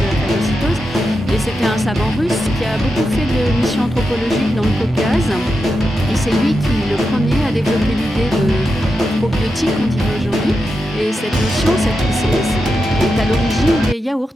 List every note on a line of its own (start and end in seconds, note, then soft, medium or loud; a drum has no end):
0.00 0.10 A1 loud
0.00 0.11 A2 medium
0.00 0.11 E3 medium
0.00 0.12 A3 loud
0.11 0.27 D1 medium
0.11 0.28 D2 medium
0.11 0.27 A2 loud
0.11 0.28 D3 loud
0.11 kick loud
0.28 0.44 A1 medium
0.28 0.44 A2 medium
0.28 0.45 E3 loud
0.28 0.45 A3 loud
0.28 snare loud
0.28 crash medium
0.45 0.61 F#1 medium
0.45 0.61 F#2 medium
0.45 0.62 C#3 loud
0.45 0.62 F#3 loud
0.45 kick medium
0.62 0.77 B0 medium
0.62 0.78 B1 medium
0.62 0.78 F#2 medium
0.62 0.78 B2 loud
0.62 kick medium
0.62 open hi-hat soft
0.77 0.94 E1 medium
0.77 0.95 E2 medium
0.77 0.95 B2 medium
0.77 0.94 E3 loud
0.94 1.10 A1 loud
0.94 1.11 A2 medium
0.94 1.12 E3 medium
0.94 1.12 A3 loud
0.94 snare loud
0.94 open hi-hat medium
1.12 1.28 B0 medium
1.12 1.26 B1 medium
1.12 1.26 F#2 medium
1.28 1.44 F#1 loud
1.28 1.44 F#2 medium
1.28 1.45 C#3 loud
1.28 1.45 F#3 medium
1.28 kick loud
1.28 open hi-hat medium
1.45 1.62 B0 loud
1.45 1.61 B1 medium
1.45 1.62 F#2 medium
1.45 1.62 B2 loud
1.62 1.78 A1 medium
1.62 1.79 A2 loud
1.62 1.79 E3 medium
1.62 1.79 A3 loud
1.62 snare loud
1.62 open hi-hat soft
1.79 1.95 B0 medium
1.79 1.93 B1 medium
1.79 1.93 F#2 medium
1.96 2.12 D1 medium
1.96 2.12 D2 medium
1.96 2.12 A2 medium
1.96 2.13 D3 medium
1.96 kick loud
1.96 open hi-hat medium
2.13 2.29 B0 medium
2.13 2.26 B1 medium
2.13 2.26 F#2 medium
2.29 2.46 A1 loud
2.29 2.46 A2 medium
2.29 2.46 E3 loud
2.29 2.46 A3 loud
2.29 snare loud
2.29 open hi-hat medium
2.46 2.62 E1 medium
2.46 2.63 E2 medium
2.46 2.63 B2 loud
2.46 2.64 E3 medium
2.46 kick loud
2.63 2.79 F#1 medium
2.63 2.79 F#2 loud
2.63 2.80 C#3 medium
2.63 2.80 F#3 medium
2.63 open hi-hat medium
2.80 2.95 B0 medium
2.80 2.96 B1 medium
2.80 2.96 F#2 loud
2.80 2.97 B2 loud
2.80 kick medium
2.96 3.12 B0 medium
2.96 3.10 B1 medium
2.96 3.10 F#2 medium
2.96 snare loud
2.96 open hi-hat medium
3.13 3.29 E1 medium
3.13 3.29 E2 medium
3.13 3.29 B2 loud
3.13 3.30 E3 loud
3.13 kick loud
3.29 3.45 E1 medium
3.29 3.46 E2 medium
3.29 3.46 B2 medium
3.29 3.46 E3 loud
3.29 kick loud
3.29 open hi-hat medium
3.46 3.62 A1 medium
3.46 3.63 A2 medium
3.46 3.62 E3 medium
3.46 3.62 A3 loud
3.46 kick loud
3.63 3.79 D2 medium
3.63 3.79 D3 medium
3.63 3.80 A3 loud
3.63 3.80 D4 loud
3.63 snare loud
3.63 open hi-hat medium
3.80 3.96 E1 medium
3.80 3.94 E2 medium
3.80 3.94 B2 medium
3.96 4.12 B1 medium
3.96 4.12 B2 medium
3.96 4.13 F#3 medium
3.96 4.13 B3 medium
3.96 kick loud
3.96 open hi-hat medium
4.13 4.29 E1 medium
4.13 4.30 E2 medium
4.13 4.30 B2 loud
4.13 4.30 E3 loud
4.30 4.46 D1 medium
4.30 4.46 D2 medium
4.30 4.47 A2 medium
4.30 4.47 D3 loud
4.30 snare loud
4.30 open hi-hat medium
4.47 4.63 E1 medium
4.47 4.60 E2 medium
4.47 4.61 B2 medium
4.63 4.79 G1 medium
4.63 4.79 G2 medium
4.63 4.80 D3 medium
4.63 4.80 G3 loud
4.63 kick medium
4.63 open hi-hat soft
4.80 4.96 E1 medium
4.80 4.94 E2 medium
4.80 4.94 B2 medium
4.97 5.13 D1 medium
4.97 5.13 D2 medium
4.97 5.13 A2 loud
4.97 5.14 D3 loud
4.97 snare loud
4.97 open hi-hat medium
5.13 5.29 A1 medium
5.13 5.30 A2 medium
5.13 5.30 E3 medium
5.13 5.30 A3 medium
5.13 kick loud
5.30 5.46 B1 medium
5.30 5.46 B2 medium
5.30 5.47 F#3 medium
5.30 5.47 B3 loud
5.30 open hi-hat medium
5.47 5.63 E1 medium
5.47 5.63 E2 loud
5.47 5.63 B2 loud
5.47 5.64 E3 loud
5.47 kick loud
5.64 5.80 E1 medium
5.64 5.78 E2 medium
5.64 5.78 B2 medium
5.64 snare loud
5.64 open hi-hat medium
5.81 5.97 A1 medium
5.81 5.96 A2 medium
5.81 5.97 E3 loud
5.81 5.97 A3 loud
5.81 kick loud
5.97 6.13 G1 loud
5.97 6.13 G2 medium
5.97 6.13 D3 medium
5.97 6.13 G3 medium
5.97 kick loud
5.97 open hi-hat medium
6.14 6.30 C2 medium
6.14 6.30 C3 medium
6.14 6.30 G3 medium
6.14 6.30 C4 medium
6.14 kick loud
6.30 6.47 E2 loud
6.30 6.47 E3 medium
6.30 6.47 B3 loud
6.30 6.47 E4 loud
6.30 snare loud
6.30 open hi-hat medium
6.48 6.64 G1 medium
6.48 6.61 G2 medium
6.48 6.61 D3 medium
6.63 6.80 D2 medium
6.63 6.79 D3 medium
6.63 6.80 A3 medium
6.63 6.81 D4 loud
6.63 kick loud
6.63 open hi-hat medium
6.80 6.97 G1 medium
6.80 6.97 G2 medium
6.80 6.97 D3 loud
6.80 6.97 G3 loud
6.97 7.14 E1 medium
6.97 7.14 E2 medium
6.97 7.14 B2 loud
6.97 7.14 E3 medium
6.97 snare loud
6.97 open hi-hat soft
7.14 7.31 G1 medium
7.14 7.28 G2 medium
7.14 7.28 D3 medium
7.31 7.47 A1 medium
7.31 7.47 A2 medium
7.31 7.48 E3 medium
7.31 7.48 A3 loud
7.31 kick loud
7.31 open hi-hat medium
7.47 7.65 G1 medium
7.47 7.61 G2 medium
7.47 7.62 D3 medium
7.64 7.81 E1 loud
7.64 7.81 E2 medium
7.64 7.81 B2 loud
7.64 7.81 E3 loud
7.64 snare loud
7.64 open hi-hat medium
7.81 7.97 C2 loud
7.81 7.98 C3 medium
7.81 7.98 G3 loud
7.81 7.98 C4 loud
7.81 kick loud
7.98 8.15 D2 loud
7.98 8.15 D3 medium
7.98 8.15 A3 medium
7.98 8.15 D4 loud
7.98 open hi-hat medium
8.15 8.31 G1 medium
8.15 8.31 G2 medium
8.15 8.31 D3 loud
8.15 8.32 G3 loud
8.15 kick medium
8.31 8.48 G1 medium
8.31 8.46 G2 medium
8.31 8.46 D3 medium
8.31 snare loud
8.31 open hi-hat medium
8.49 8.64 C2 medium
8.49 8.65 C3 loud
8.49 8.66 G3 medium
8.49 8.66 C4 loud
8.49 kick medium
8.66 8.81 E1 loud
8.66 8.82 E2 loud
8.66 8.82 B2 loud
8.66 8.82 E3 loud
8.66 kick medium
8.66 open hi-hat medium
8.83 8.98 A1 loud
8.83 8.99 A2 medium
8.83 8.99 E3 medium
8.83 8.99 A3 loud
8.83 kick loud
8.99 9.15 D2 loud
8.99 9.16 D3 loud
8.99 9.16 A3 medium
8.99 9.16 D4 loud
8.99 snare loud
8.99 open hi-hat medium
9.16 9.32 E1 medium
9.16 9.30 E2 medium
9.16 9.30 B2 medium
9.32 9.48 B1 loud
9.32 9.49 B2 loud
9.32 9.49 F#3 medium
9.32 9.49 B3 loud
9.32 kick medium
9.32 open hi-hat medium
9.50 9.65 E1 loud
9.50 9.66 E2 medium
9.50 9.66 B2 loud
9.50 9.66 E3 loud
9.66 9.82 D1 loud
9.66 9.82 D2 loud
9.66 9.83 A2 loud
9.66 9.83 D3 medium
9.66 snare loud
9.66 open hi-hat soft
9.83 9.99 E1 medium
9.83 9.96 E2 medium
9.83 9.96 B2 medium
10.00 10.15 G1 medium
10.00 10.16 G2 loud
10.00 10.16 D3 medium
10.00 10.16 G3 loud
10.00 kick loud
10.00 open hi-hat medium
10.17 10.33 E1 medium
10.17 10.30 E2 medium
10.17 10.30 B2 medium
10.32 10.49 D1 medium
10.32 10.49 D2 medium
10.32 10.48 A2 loud
10.32 10.49 D3 loud
10.32 snare loud
10.32 open hi-hat medium
10.49 10.65 A1 loud
10.49 10.66 A2 medium
10.49 10.66 E3 medium
10.49 10.66 A3 medium
10.49 kick loud
10.66 10.99 G1 medium
10.66 10.99 G2 medium
10.66 11.00 D3 medium
10.66 11.00 G3 medium
10.66 open hi-hat medium
11.00 11.16 A2 medium
11.00 11.16 E3 medium
11.00 11.16 A3 medium
11.17 11.33 E2 medium
11.17 11.33 B2 medium
11.17 11.34 E3 loud
11.17 11.34 B4 medium
11.33 11.46 B0 loud
11.33 11.50 B1 medium
11.33 11.50 F#2 loud
11.33 11.49 B2 loud
11.33 11.50 D5 medium
11.33 kick loud
11.33 crash loud
11.41 kick medium
11.49 11.62 B0 medium
11.49 11.66 B1 medium
11.49 11.66 F#2 medium
11.49 11.66 B2 medium
11.49 11.96 E5 medium
11.49 ride medium
11.58 kick loud
11.66 11.79 B0 loud
11.66 11.82 B1 medium
11.66 11.81 F#2 loud
11.66 11.81 B2 medium
11.66 snare loud
11.66 ride loud
11.82 11.96 B0 medium
11.82 11.98 B1 medium
11.82 11.99 F#2 loud
11.82 11.98 B2 loud
11.82 kick medium
11.82 ride medium
11.99 12.25 B0 medium
11.99 12.15 B1 medium
11.99 12.15 F#2 medium
11.99 12.14 B2 medium
11.99 12.15 F#5 loud
11.99 kick loud
11.99 ride loud
12.15 12.32 B1 medium
12.15 12.32 F#2 loud
12.15 12.33 B2 loud
12.15 12.65 F#5 loud
12.15 ride medium
12.24 kick medium
12.32 12.46 B0 medium
12.32 12.49 B1 loud
12.32 12.49 F#2 loud
12.32 12.49 B2 loud
12.32 snare loud
12.32 ride loud
12.49 12.63 B0 medium
12.49 12.66 B1 medium
12.49 12.66 F#2 medium
12.49 12.65 B2 loud
12.49 kick medium
12.49 ride medium
12.66 12.79 E1 loud
12.66 12.83 E2 medium
12.66 12.83 B2 medium
12.66 12.82 E3 loud
12.66 13.87 G5 loud
12.66 kick loud
12.66 ride loud
12.74 kick medium
12.83 12.97 E1 loud
12.83 12.98 E2 medium
12.83 12.99 B2 medium
12.83 12.99 E3 medium
12.83 ride medium
12.91 kick medium
13.00 13.13 E1 loud
13.00 13.15 E2 medium
13.00 13.15 B2 medium
13.00 13.15 E3 medium
13.00 snare loud
13.00 ride loud
13.16 13.29 E1 medium
13.16 13.31 E2 medium
13.16 13.32 B2 medium
13.16 13.32 E3 loud
13.16 kick medium
13.16 ride medium
13.32 13.47 E1 loud
13.32 13.49 E2 medium
13.32 13.49 B2 medium
13.32 13.48 E3 loud
13.32 kick loud
13.32 ride loud
13.49 13.63 E1 medium
13.49 13.66 E2 medium
13.49 13.66 B2 loud
13.49 13.66 E3 loud
13.49 ride medium
13.58 kick loud
13.67 13.80 E1 medium
13.67 13.83 E2 loud
13.67 13.82 B2 loud
13.67 13.82 E3 loud
13.67 snare loud
13.67 ride loud
13.83 13.93 E1 medium
13.83 13.93 E2 medium
13.83 13.93 B2 loud
13.83 13.93 E3 loud
13.83 13.93 B4 loud
13.83 kick loud
13.83 ride medium